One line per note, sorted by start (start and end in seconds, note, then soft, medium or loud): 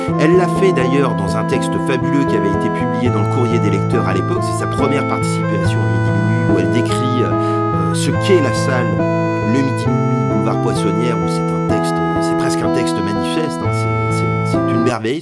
0.08 1.97 E3 soft
0.08 1.04 F4 medium
0.34 0.54 A3 soft
0.56 0.78 A3 soft
0.56 0.78 C4 soft
0.80 1.51 C4 soft
1.05 2.00 E4 soft
1.28 1.51 A3 soft
1.52 1.74 A3 soft
1.52 1.75 C4 soft
1.78 2.02 C4 soft
2.02 3.01 E3 soft
2.02 3.00 E4 medium
2.27 2.52 G#3 soft
2.54 2.77 G#3 soft
2.54 2.77 B3 soft
2.80 3.04 B3 soft
3.05 5.61 A2 soft
3.05 3.93 A4 medium
3.50 4.19 E3 soft
3.92 4.31 A3 soft
3.92 4.32 C4 soft
3.92 4.36 G4 medium
4.36 4.77 A3 soft
4.36 4.57 F4 medium
4.59 4.80 G4 medium
4.78 5.18 A3 soft
4.78 5.18 C4 soft
4.78 5.43 A4 medium
5.21 5.65 E3 soft
5.43 5.64 C5 medium
5.63 8.11 A2 medium
5.63 6.86 B4 medium
6.08 6.73 E3 soft
6.49 6.86 G#3 soft
6.49 6.85 E4 soft
6.88 7.30 G#3 soft
6.88 7.28 G#4 medium
7.30 7.69 G#3 soft
7.30 7.69 E4 soft
7.30 7.92 G#4 medium
7.73 8.15 E3 soft
7.91 8.13 B4 medium
8.12 9.82 A2 medium
8.12 8.98 C5 medium
8.56 9.25 E3 soft
8.99 9.38 A3 soft
8.99 9.38 E4 soft
8.99 9.86 B4 medium
9.42 9.86 A3 soft
9.85 10.73 C3 soft
9.85 10.53 A4 medium
10.30 10.72 A3 soft
10.30 10.72 E4 soft
10.53 10.76 G4 medium
10.75 13.61 E3 soft
10.75 11.68 A4 medium
11.22 11.68 B3 soft
11.69 12.12 B3 soft
11.69 12.13 E4 soft
11.69 12.65 G#4 medium
12.16 12.62 E4 soft
12.63 13.11 B3 soft
12.63 13.11 E4 soft
12.63 13.65 E4 medium
13.15 13.65 B3 soft
13.63 14.91 A2 soft
13.63 14.54 A4 medium
14.10 14.80 E3 soft
14.53 14.91 C4 soft
14.53 14.91 E4 soft
14.53 14.91 G4 medium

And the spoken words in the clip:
Elle l'a fait d'ailleurs dans un texte fabuleux qui avait été publié dans le courrier des lecteurs à l'époque. C'est sa première participation à Midi Minuit où elle décrit euh, euh, ce qu'est la salle. Le midi minuit, boulevard Poissonnière, où c'est un texte, c'est presque un texte manifeste. hein, c'est- une merveille